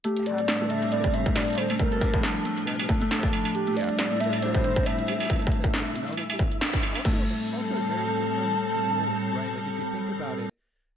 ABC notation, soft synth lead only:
X:1
M:4/4
L:1/8
Q:"Swing 16ths" 1/4=137
K:Am
V:1 name="Soft synth lead"
G d2 e d e d c | _B2 z6 | G d2 e c c e2 | z8 |
a8- | a8 |]